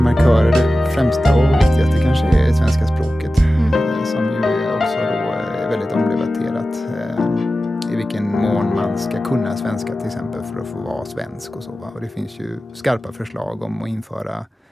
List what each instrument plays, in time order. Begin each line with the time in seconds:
Already playing: fingered electric bass D#2, upright piano F3 G3 D#4 A#4
0.17 fingered electric bass D#2, upright piano F4 D5, closed hi-hat
0.52 upright piano G4 D#5, cross-stick, closed hi-hat
0.91 closed hi-hat
1.25 fingered electric bass D2, upright piano G#4 F5, closed hi-hat
1.53 upright piano F#5
1.60 fingered electric bass D#2, upright piano G3 C4 D#4 C5 G5, kick, closed hi-hat
1.96 closed hi-hat
2.32 fingered electric bass D#2, kick, closed hi-hat
2.67 cross-stick, closed hi-hat
3.03 closed hi-hat
3.37 fingered electric bass D#2, kick, closed hi-hat
3.73 upright piano G3 A3 D#4 C5
4.43 upright piano G4 D#5
4.81 upright piano A4 F5
5.94 upright piano G3 A#3 D#4
7.17 upright piano F3 A#3 D4
8.33 upright piano D#2
8.43 upright piano A#2
8.52 upright piano F3
8.62 upright piano A#3
8.71 upright piano G4
8.81 upright piano D#5